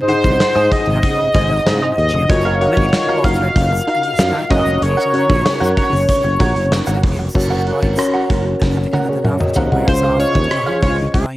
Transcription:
Already playing: G#2 D#4 G#4 C5 D#5
0.08 D#4 G#4 C5 D#5 F#5, closed hi-hat
0.24 C2, kick
0.40 muted clean electric guitar stroke, snare, closed hi-hat
0.55 G#2 D#4 G#4 C5 D#5
0.71 D#4 G#4 C5 D#5, kick, closed hi-hat
0.87 G#1, muted clean electric guitar stroke
1.03 kick, closed hi-hat
1.19 muted clean electric guitar stroke
1.34 G#1 D#4 G#4 C5 D#5, kick, closed hi-hat
1.51 muted clean electric guitar stroke
1.66 G#2, muted clean electric guitar stroke, snare, closed hi-hat
1.82 D#4 G#4 C5 D#5
1.98 D#2 D#5, muted clean electric guitar stroke, closed hi-hat
2.14 F1, muted clean electric guitar stroke
2.29 F#1 F4 F#4 A#4 C#5 D#5, muted clean electric guitar stroke, kick, closed hi-hat
2.45 D#4 F#4 A#4 F5
2.61 D#4 F#4 A#4 C#5 F5 F#5, closed hi-hat
2.77 G#1, muted clean electric guitar stroke, kick
2.93 muted clean electric guitar stroke, snare, closed hi-hat
3.09 D#4 F#4 A#4 F5
3.24 F#1 D#4 F#4 A#4 F5, kick, closed hi-hat
3.40 muted clean electric guitar stroke
3.56 F#1, kick, closed hi-hat
3.72 muted clean electric guitar stroke
3.87 D#4 F#4 A#4 F5, closed hi-hat
4.03 muted clean electric guitar stroke, closed hi-hat
4.19 F#2, muted clean electric guitar stroke, snare, closed hi-hat
4.35 muted clean electric guitar stroke
4.50 F#1 C#4 F#4 A#4 C#5 D#5 F#5, kick, closed hi-hat
4.66 F1 C#4 F#4 A#4 F#5
4.82 F#1 C#5, muted clean electric guitar stroke, closed hi-hat
4.97 C#4 F#4 A#4 F#5
5.13 C#4 F#4 A#4 C#5 F#5, closed hi-hat
5.29 A#1, muted clean electric guitar stroke, kick
5.45 muted clean electric guitar stroke, snare, closed hi-hat
5.60 F#2 C#4 F#4 A#4 F#5
5.76 C#4 F#4 A#4 C#5 F#5, kick, closed hi-hat
5.92 F#1, muted clean electric guitar stroke, closed hi-hat
6.09 C#5, kick, closed hi-hat
6.24 F#1, muted clean electric guitar stroke
6.40 A#1 C#4 F#4 A#4 F#5, kick, closed hi-hat
6.56 F#1, muted clean electric guitar stroke, closed hi-hat
6.72 muted clean electric guitar stroke, snare, closed hi-hat
6.87 G#1 C#4 F#4 A#4 F#5
7.03 F1, muted clean electric guitar stroke, kick, open hi-hat
7.19 muted clean electric guitar stroke
7.35 F#1 C#4 F#4 A#4 C#5, muted clean electric guitar stroke, kick, crash
7.50 C#4 F#4 A#4 F#5
7.67 C#4 F#4 A#4 F#5, closed hi-hat
7.82 G#1, muted clean electric guitar stroke, kick
7.97 C#4 F#4 A#4 C#5, muted clean electric guitar stroke, cross-stick, closed hi-hat
8.14 C#4 F#4 A#4 F#5
8.29 F#1 C#4 F#4 A#4 F#5, kick, closed hi-hat
8.45 muted clean electric guitar stroke
8.62 F#1, kick, snare
8.77 muted clean electric guitar stroke
8.93 C#4 F#4 A#4 F#5, high tom
9.09 G#4 C#5, muted clean electric guitar stroke
9.24 F#2, muted clean electric guitar stroke, mid tom
9.40 A#4 D#5, muted clean electric guitar stroke, mid tom
9.56 D#2 C#4 F#4 A#4 C5 F5 F#5, floor tom
9.72 C2 C#4 F#4 A#4 C#5 F#5, floor tom
9.87 C#2 C#3 C#4 F4 G#4 C5, kick, closed hi-hat
10.03 F4 G#4 C5 F5
10.19 C#4 F4 G#4 C5 C#5 D#5 F5, closed hi-hat
10.35 D#2, muted clean electric guitar stroke, kick
10.51 muted clean electric guitar stroke, cross-stick, closed hi-hat
10.66 F4 G#4 C5 F5
10.82 C#2 F4 G#4 C5 C#5 F5, kick, closed hi-hat
10.98 muted clean electric guitar stroke, closed hi-hat
11.14 C#2 G#4, kick, closed hi-hat

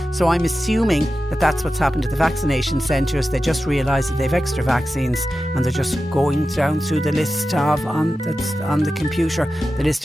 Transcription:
Already playing: C#2 F#4
0.18 ride
0.39 B1, kick, ride
0.83 G#4
1.00 A1, kick, snare, hi-hat pedal, ride
1.41 F#4, ride
1.62 G#1, kick
2.06 G#4
2.23 F#1, kick, snare, hi-hat pedal, ride
2.65 E4, ride
2.85 A1, kick, ride
2.89 F#4
3.46 B1, kick, snare, hi-hat pedal, ride
3.68 A1
3.87 G1 G4, ride
4.08 C#2, kick, ride
4.52 A4
4.69 D2, kick, snare, hi-hat pedal, ride
4.91 C#2
5.11 A1 B4
5.31 E2, kick, ride
5.75 F#4
5.92 F2 G#4, kick, snare, hi-hat pedal, ride
6.33 ride
6.54 F#2, kick, ride
6.96 B4
7.15 G#2, kick, snare, hi-hat pedal, ride
7.57 A4, snare
7.77 A2, kick, ride
8.20 B4
8.38 G2, kick, snare, hi-hat pedal, ride
8.79 G4, ride
9.00 E2, kick, ride
9.05 A4
9.61 B1, kick, snare, hi-hat pedal, ride

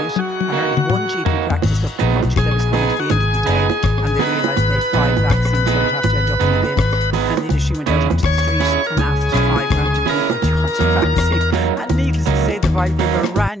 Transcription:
Already playing: G#4
0.16 F#4, high tom
0.41 high tom
0.52 A#3 D#4 F#4
0.77 mid tom
0.90 mid tom
1.25 A#3 D#4 F#4, floor tom
1.50 floor tom
1.62 G#1, crash, high bongo
1.87 closed hi-hat
1.99 A#1 B3 D#4 G#4, closed hi-hat, high bongo
2.23 B1, closed hi-hat, high bongo
2.36 A#1 G#4, kick, cross-stick, closed hi-hat
2.60 muted clean electric guitar stroke, closed hi-hat
2.73 B3 D#4 G#4, open hi-hat, high bongo
2.97 F#4, closed hi-hat
3.10 G#1 G#4, closed hi-hat, high bongo
3.34 closed hi-hat
3.46 F#1 B3 D#4 G#4, closed hi-hat
3.70 closed hi-hat, high bongo
3.83 G#1, kick, cross-stick, closed hi-hat
4.07 closed hi-hat
4.19 B3 D#4 G#4 B4, open hi-hat, low bongo
4.44 closed hi-hat, high bongo
4.57 G#1, closed hi-hat, high bongo
4.81 closed hi-hat
4.93 A#1 B3 D#4 G#4, closed hi-hat, high bongo
5.17 G#1, closed hi-hat, high bongo
5.30 A#1, kick, cross-stick, closed hi-hat
5.53 muted clean electric guitar stroke, closed hi-hat
5.66 B3 D#4 G#4, closed hi-hat, high bongo
6.04 G#1, closed hi-hat, high bongo
6.28 closed hi-hat
6.40 F#1 B3 D#4 G#4, closed hi-hat
6.63 closed hi-hat, high bongo
6.77 G#1, kick, cross-stick, closed hi-hat
7.01 closed hi-hat
7.13 B3 D#4 G#4, open hi-hat, low bongo
7.37 closed hi-hat, high bongo
7.49 C#2, closed hi-hat, high bongo
7.75 closed hi-hat
7.86 D#2 C#4 E4 G#4, closed hi-hat, high bongo
8.10 E2, closed hi-hat, high bongo
8.23 D#2 C#5, kick, cross-stick, closed hi-hat
8.47 muted clean electric guitar stroke, closed hi-hat
8.60 C#4 E4 G#4, closed hi-hat, high bongo
8.84 A#4, closed hi-hat
8.97 C#2 G#4, closed hi-hat, high bongo
9.21 closed hi-hat
9.32 B1 C#4 E4 G#4, cross-stick, closed hi-hat
9.56 closed hi-hat, high bongo
9.70 C#2, kick, cross-stick, closed hi-hat
9.94 closed hi-hat
10.06 C#4 E4 G#4 A#4, open hi-hat, low bongo
10.30 closed hi-hat, high bongo
10.42 D#2, closed hi-hat, high bongo
10.68 closed hi-hat
10.79 E2 F#3 A#3 D#4, closed hi-hat, high bongo
11.02 D#2, high bongo
11.17 E2, kick, cross-stick, closed hi-hat
11.41 muted clean electric guitar stroke, closed hi-hat
11.53 F#3 A#3 D#4, closed hi-hat, high bongo, low bongo
11.77 closed hi-hat
11.89 D#2, closed hi-hat, high bongo
12.13 closed hi-hat
12.26 C#2 F#3 A#3 D#4, closed hi-hat
12.48 closed hi-hat, high bongo
12.63 D#2, kick, cross-stick, closed hi-hat
12.86 closed hi-hat
12.99 F#3 A#3 D#4, open hi-hat, low bongo
13.23 cross-stick, closed hi-hat, high bongo
13.36 G#1, closed hi-hat, high bongo

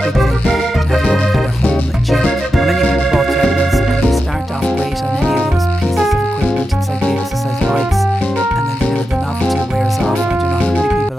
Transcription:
0.01 C5 D#5, short guiro
0.15 A#1 D#4 G4 C5 C#5, cowbell, high conga, low conga, long guiro
0.30 G4 A#4
0.45 D#2 D#4 G4 A#4 F5, high conga, low timbale, short guiro
0.60 short guiro
0.74 D#2 A#4 D#5, cowbell, high conga, low conga, long guiro
0.89 D#4 G4 C5 C#5 D#5
1.04 G2 D#4 G4 A#4, high conga, short guiro
1.19 short guiro
1.34 A#1 D#4 G4 A#4, cowbell, high conga, low conga, long guiro
1.64 D#2 D#4 G4 C#5, high conga, low conga, short guiro
1.79 short guiro
1.94 A#1, cowbell, high conga, long guiro
2.08 C#4 F4 A#4 C5 D#5
2.23 C#2 C#4 F4 A#4 C#5 F5, high conga, short guiro
2.39 C5 D#5, short guiro
2.53 F2 C#4 F4 A#4 C#5 F5, cowbell, high conga, low conga, long guiro
2.83 C2 C#4 F4 A#4, high conga, short guiro
2.98 C#5 F5, short guiro
3.13 C#2, cowbell, high conga, low conga, high timbale, long guiro
3.28 C#4 F4 G#4, high timbale
3.42 F2 C#4 F4 G4, high conga, low timbale, short guiro
3.58 high timbale, short guiro
3.72 G#1 C#4 F4 G4, cowbell, high conga, low conga, low timbale, long guiro
3.88 low timbale
4.02 C#2 C#4 F4 A#4, high conga, low timbale, short guiro
4.17 low timbale, short guiro
4.32 F2 C4, high conga, high timbale, long guiro
4.47 A#3
4.61 C4 F4 G#4, high conga, high timbale, short guiro
4.77 C4, high timbale, short guiro
4.91 G#2 C4, high conga, high timbale, long guiro
5.21 G#2 C4 D#4 F4 G#4, high conga, high timbale, low timbale, short guiro
5.37 high timbale, short guiro
5.51 F2 F4, high conga, high timbale, long guiro
5.82 C4 F4 A#4, high conga, high timbale, short guiro
5.97 G#4, high timbale, short guiro
6.11 G#2, high conga, high timbale, long guiro
6.41 G#2 C4 F4 G#4, high conga, high timbale, low timbale, short guiro
6.56 high timbale, short guiro
6.71 G2 C#4, high conga, high timbale, long guiro
6.86 C4
7.01 C#4 G4 A#4, high conga, high timbale, short guiro
7.16 C#4, high timbale, short guiro
7.31 A#2 C#4, high conga, high timbale, long guiro
7.61 A#2 C#4 F4 G4 A#4, high conga, high timbale, low timbale, short guiro
7.76 high timbale, short guiro
7.91 G2 G4, high conga, high timbale
8.21 C#4 G4 C5, high conga, high timbale, short guiro
8.36 A#4, high timbale, short guiro
8.51 A#2, high conga, high timbale, long guiro
8.80 A#2 C#4 G4 A#4, high conga, high timbale, low timbale, short guiro
8.96 high timbale, short guiro
9.11 F2 C4, high conga, high timbale, long guiro
9.26 A#3
9.40 C4 F4 G#4, high conga, high timbale, short guiro
9.55 C4, high timbale, short guiro
9.70 G#2 C4, high conga, high timbale, long guiro
10.00 G#2 C4 D#4 F4 G#4, high conga, high timbale, low timbale, short guiro
10.15 F4, high timbale, short guiro
10.30 F2, high conga, high timbale, long guiro
10.60 C4 F4 G#4, high conga, high timbale, short guiro
10.75 G#4, high timbale, short guiro
10.90 G#2, high conga, high timbale, long guiro

